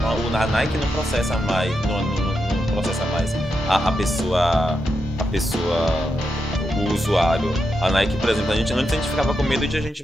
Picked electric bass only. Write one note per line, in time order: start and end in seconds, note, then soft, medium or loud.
0.00 0.11 D#1 medium
0.16 0.45 D#1 medium
0.50 0.78 C#2 medium
0.84 1.13 D1 loud
1.17 1.46 D1 medium
1.51 1.80 D1 loud
1.84 2.13 D1 loud
2.18 2.47 D1 loud
2.51 2.80 D1 loud
2.84 3.43 D1 medium
3.53 3.82 D1 loud
3.86 4.15 C2 medium
4.20 4.49 D1 loud
4.53 4.82 D1 loud
4.88 5.16 D2 loud
5.20 5.49 F1 loud
5.54 5.83 D1 medium
5.88 6.22 F1 medium
6.22 6.50 D1 loud
6.55 6.83 D1 medium
6.89 7.18 D1 loud
7.23 7.51 D1 loud
7.56 7.84 D1 loud
7.90 8.18 D1 loud
8.24 8.81 D1 loud
8.90 9.18 D1 loud
9.24 9.52 C2 medium
9.57 9.85 D1 loud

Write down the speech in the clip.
O- A Nike não processa mais, não, não, não- não processa mais a, a pessoa, a pessoa, o usuário. A Nike, por exemplo, a gente, antes a gente ficava com medo de a gente